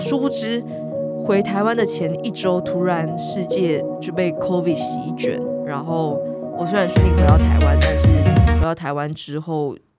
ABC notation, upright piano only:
X:1
M:4/4
L:1/16
Q:1/4=139
K:Ebm
V:1 name="Upright piano"
B2 d2 z2 e2 d3 e f2 z2 | B2 d2 z2 e2 d3 e f2 e2 | =B2 d2 z2 ^d2 _d3 ^d ^f2 z2 | =B2 d2 z2 ^d2 _d3 ^d f2 d2 |
B2 d2 z2 e2 d3 e f2 z2 |]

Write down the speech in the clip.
殊不知。回台湾的前一周，突然世界就被 COVID 席卷。然后我虽然顺利回到台湾，但是回到台湾之后，